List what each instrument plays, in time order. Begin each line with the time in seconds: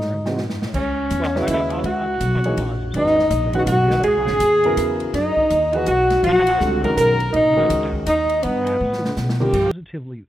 Already playing: upright bass G#2, tenor saxophone D#4
0.01 snare
0.14 mid tom
0.25 grand piano E3 G#3 C4 D#4 F#4, snare
0.38 snare
0.50 snare
0.62 snare
0.74 upright bass C#2, alto saxophone C#4, kick, crash
0.78 tenor saxophone C#4
1.10 upright bass E2, hi-hat pedal, ride
1.23 snare
1.36 grand piano C#3 G#3 C#4 F#4 B4, alto saxophone E4, tenor saxophone E4, snare
1.48 upright bass D#2, alto saxophone E4, hi-hat pedal, ride
1.54 tenor saxophone E4
1.70 ride
1.83 upright bass C#2, alto saxophone F#4, ride
1.89 tenor saxophone F#4
2.20 upright bass B1, hi-hat pedal, ride
2.44 grand piano E3 A#3 D#4 G#4 C#5, ride
2.57 upright bass A#1, ride
2.94 upright bass G#1, grand piano D#3 G#3 C#4 F#4 B4, alto saxophone D#4, ride
2.98 tenor saxophone D#4
3.07 snare
3.19 snare
3.30 upright bass A#1, hi-hat pedal, ride
3.53 grand piano D#3 G#3 C#4 F#4 B4, alto saxophone F#4, ride
3.59 tenor saxophone F#4
3.66 upright bass B1, alto saxophone F#4, hi-hat pedal, ride
3.72 tenor saxophone F#4
3.91 snare
4.03 upright bass C#2, alto saxophone G#4, ride
4.08 tenor saxophone G#4
4.16 upright bass B1
4.27 upright bass G#1, snare
4.40 upright bass D#2, hi-hat pedal, ride
4.64 grand piano C#3 F#3 B3 E4 A#4, ride
4.77 upright bass E2, hi-hat pedal, ride
5.00 ride
5.13 upright bass F#2, alto saxophone D#4, tenor saxophone D#4, snare, ride
5.36 muted upright bass stroke, kick
5.50 upright bass D#2, hi-hat pedal, ride
5.73 grand piano E3 A#3 D#4 G#4 B4, alto saxophone F#4, ride
5.78 tenor saxophone F#4
5.86 upright bass B1, alto saxophone F#4, hi-hat pedal, ride
5.91 tenor saxophone F#4
6.10 snare, ride
6.23 upright bass A#1, alto saxophone F#4, tenor saxophone F#4, ride
6.47 ride
6.61 upright bass C#2, grand piano D3 G3 C4 F4 A4, snare, hi-hat pedal
6.84 grand piano D#3 G#3 C#4 F#4 A#4, alto saxophone A#4, tenor saxophone A#4, kick, ride
6.97 upright bass B1, alto saxophone A#4, tenor saxophone A#4, hi-hat pedal, ride
7.20 ride
7.32 upright bass A#1, alto saxophone D#4, ride
7.36 tenor saxophone D#4
7.56 grand piano D#3 G#3 C#4 F#4 A#4
7.70 upright bass C#2, hi-hat pedal, ride
7.93 kick
8.06 upright bass D#2, alto saxophone D#4, tenor saxophone D#4, hi-hat pedal, ride
8.29 ride
8.43 upright bass G2, alto saxophone B3, tenor saxophone B3, ride
8.67 ride
8.80 upright bass A2
8.93 snare
9.05 snare
9.17 upright bass B2, snare, hi-hat pedal
9.29 snare
9.40 grand piano D3 G3 C4 F4 A#4, alto saxophone G4, tenor saxophone G4, mid tom
9.53 upright bass G2, kick, crash